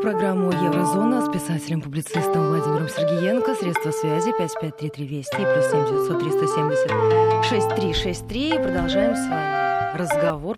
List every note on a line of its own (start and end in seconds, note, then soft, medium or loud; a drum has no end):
0.00 0.50 D3 medium
0.00 0.11 G4 medium
0.11 0.31 A4 medium
0.33 0.54 G4 medium
0.51 2.96 D3 medium
0.51 1.77 D4 medium
0.72 2.37 A3 soft
2.10 4.53 G3 medium
2.10 2.20 A4 medium
2.17 2.77 G4 medium
2.17 2.60 G4 medium
2.17 high woodblock medium
2.59 2.80 A4 medium
2.75 2.99 C5 medium
2.75 3.00 C5 medium
2.97 3.18 D5 medium
2.97 3.21 D5 loud
2.97 low woodblock soft
3.16 3.39 C5 medium
3.16 3.30 C5 medium
3.30 3.40 C5 medium
3.38 3.57 A4 medium
3.38 3.62 A4 medium
3.57 3.77 G4 medium
3.57 3.65 G4 medium
3.66 3.69 D4 soft
3.70 3.73 F4 soft
3.70 3.79 G4 soft
3.75 4.94 A4 medium
3.75 high woodblock medium
3.79 4.92 A4 medium
4.56 low woodblock soft
5.26 5.33 D5 medium
5.32 6.90 C3 medium
5.32 5.71 C5 medium
5.32 5.74 C5 loud
5.32 high woodblock medium
5.69 5.86 A4 medium
5.69 5.92 A4 medium
5.86 5.92 A4 medium
5.91 6.11 G4 medium
6.10 6.33 F4 medium
6.10 6.31 F4 medium
6.10 low woodblock soft
6.29 6.52 G4 medium
6.29 6.68 G4 medium
6.50 6.70 A4 medium
6.69 6.87 C5 loud
6.69 6.91 C5 medium
6.88 9.30 A2 medium
6.88 8.05 A4 loud
6.88 8.10 A4 medium
6.88 high woodblock medium
7.10 8.71 F3 soft
7.30 8.92 A3 soft
7.50 9.11 C4 soft
7.70 9.31 F4 soft
7.70 high woodblock soft
7.70 low woodblock soft
8.50 9.33 C4 medium
8.50 8.93 C5 medium
8.50 8.88 C5 medium
8.50 high woodblock medium
8.92 9.13 D5 medium
9.11 9.33 F5 medium
9.31 9.91 G4 medium
9.31 9.51 G5 medium
9.31 9.91 G5 medium
9.31 low woodblock soft
9.51 9.88 F5 medium
10.04 10.12 F5 medium
10.10 10.30 D4 medium
10.10 10.30 D5 medium
10.10 high woodblock medium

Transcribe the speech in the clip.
программу «Еврозона» с писателем-публицистом Владимиром Сергеенко. Средства связи 5533 Вести и плюс 7 900 370 6363. И продолжаем с вами разговор